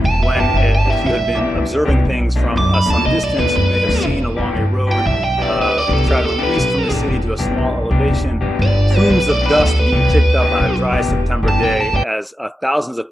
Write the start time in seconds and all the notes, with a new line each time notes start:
0.04 E1 A5
0.23 E5
0.35 G1 E3 B3 D4 G4
0.40 A5
0.54 G1 E5
0.75 A5
0.85 E3 B3 D4 G4
0.90 E5
1.05 B1 E5
1.35 E3 B3 D4 G4
1.55 D2
1.85 C2 E3 B3 D4 G4
2.05 B1
2.36 B2 D#3 A3 D4
2.56 F#2 D6
2.74 B5
2.86 D#2 B2 D#3 A3 D4
2.90 A5
3.06 B1 D#5
3.24 D5
3.37 D#2 B2 D#3 A3 D4 B4
3.56 F#2 B4
3.86 D#2 B2 D#3 A3 D4
4.06 E1
4.37 G1 E3 B3 D4 G4
4.56 G1
4.87 E3 B3 D4 G4
4.91 G5
5.06 B1 E5
5.24 G5
5.38 E3 B3 D4 G4 D5
5.56 D2
5.61 B4
5.78 D5
5.88 C2 E3 B3 D4 G4
5.93 A4
6.06 D2 G4
6.26 A4
6.38 E3 B3 D4 G4
6.43 B4
6.57 B1
6.89 A1 E3 B3 D4 G4
7.08 E1
7.39 G1 E3 B3 D4 G4
7.58 B1
7.91 C2 E3 B3 D4 G4
8.08 E1
8.41 G1 E3 B3 D4 G4
8.59 G1 D5
8.90 E3 B3 D4 G4
8.97 B4
9.10 B1 B4
9.29 D5
9.41 E3 B3 D4 G4
9.46 B4
9.60 D2 A4
9.79 B4
9.92 C2 E3 B3 D4 G4
10.09 D2
10.42 E3 B3 D4 G4
10.60 B1
10.92 A1 E3 B3 D4 G4
11.09 E1
11.43 G1 E3 B3 D4 G4
11.48 A5
11.60 B1 G5
11.80 A5
11.93 G#1 E3 B3 D4 G4 G5